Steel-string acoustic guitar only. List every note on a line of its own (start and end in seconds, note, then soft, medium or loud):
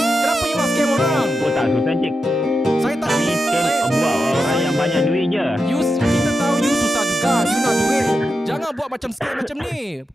0.00 0.55 A#3 soft
0.00 0.55 D4 medium
0.00 0.56 A#4 medium
0.54 0.76 F3 medium
0.54 0.77 A#3 medium
0.54 0.77 D4 medium
0.54 0.75 A#4 medium
0.76 0.97 A#3 soft
0.76 0.98 D4 soft
0.76 0.98 A#4 soft
0.97 1.19 C3 medium
0.97 1.19 D#3 medium
0.97 1.19 C4 medium
0.97 1.18 D#4 medium
0.97 1.17 G4 medium
1.18 1.39 C4 soft
1.18 1.40 D#4 soft
1.18 1.40 G4 soft
1.39 1.60 D#3 medium
1.39 1.61 C4 medium
1.39 1.59 D#4 medium
1.39 1.59 G4 medium
1.60 2.22 C4 soft
1.60 2.23 D#4 medium
1.60 2.23 G4 medium
2.23 2.44 D#3 medium
2.23 2.44 C4 medium
2.23 2.42 D#4 medium
2.23 2.41 G4 medium
2.42 2.64 C4 soft
2.42 2.64 D#4 soft
2.42 2.64 G4 soft
2.65 2.86 D#3 medium
2.65 2.86 A#3 loud
2.65 2.85 D#4 loud
2.65 2.84 G4 loud
2.85 3.06 A#3 soft
2.85 3.06 D#4 soft
2.85 3.07 G4 medium
3.05 3.27 D#3 medium
3.05 3.27 A#3 medium
3.05 3.26 D#4 medium
3.05 3.25 G4 medium
3.26 3.89 A#3 soft
3.26 3.90 D#4 medium
3.26 3.90 G4 medium
3.89 4.11 D#3 medium
3.89 4.11 A#3 medium
3.89 4.12 D#4 medium
3.89 4.11 G4 medium
4.12 4.33 A#3 soft
4.12 4.33 D#4 soft
4.12 4.32 G4 soft
4.32 4.53 F2 medium
4.32 4.53 C3 medium
4.32 4.53 F3 medium
4.32 4.53 A3 medium
4.32 4.53 C4 loud
4.32 4.51 F4 medium
4.53 4.72 F3 soft
4.53 4.74 A3 soft
4.53 4.74 C4 soft
4.53 4.74 F4 soft
4.74 4.95 F3 medium
4.74 4.95 A3 medium
4.74 4.94 C4 medium
4.74 4.93 F4 medium
4.94 5.56 F3 soft
4.94 5.57 A3 medium
4.94 5.58 C4 medium
4.94 5.57 F4 medium
5.57 5.78 F3 medium
5.57 5.79 A3 medium
5.57 5.79 C4 medium
5.57 5.77 F4 medium
5.79 5.98 F3 soft
5.79 6.00 A3 soft
5.79 6.00 C4 soft
5.79 5.99 F4 medium
5.99 6.20 A#2 medium
5.99 6.20 F3 medium
5.99 6.21 A#3 medium
5.99 6.19 D4 medium
5.99 6.18 F4 loud
6.19 6.39 A#3 soft
6.19 6.40 D4 soft
6.19 6.40 F4 soft
6.39 6.61 F3 soft
6.39 6.61 A#3 medium
6.39 6.60 D4 medium
6.39 6.59 F4 medium
6.60 7.22 A#3 soft
6.60 7.23 D4 medium
6.60 7.23 F4 soft
7.22 7.44 F3 medium
7.22 7.44 A#3 medium
7.22 7.43 D4 medium
7.22 7.43 F4 medium
7.44 7.65 A#3 soft
7.44 7.66 D4 soft
7.44 7.65 F4 soft
7.65 7.86 D#3 medium
7.65 7.87 A#3 medium
7.65 7.87 D#4 medium
7.65 7.85 G4 medium
7.86 8.06 A#3 soft
7.86 8.06 D#4 soft
7.86 8.07 G4 soft
8.06 8.28 D#3 medium
8.06 8.28 A#3 medium
8.06 8.28 D#4 medium
8.06 8.27 G4 medium
8.28 8.65 A#3 soft
8.28 8.65 D#4 soft
8.28 8.65 G4 medium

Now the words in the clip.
Kenapa you mau scam orang Oh tak susah cik. Saya tahu Kami you, scam saya, buat orang saya- yang banyak duit je. You kita tahu you susah juga. You nak duit. Jangan buat macam scam macam ni.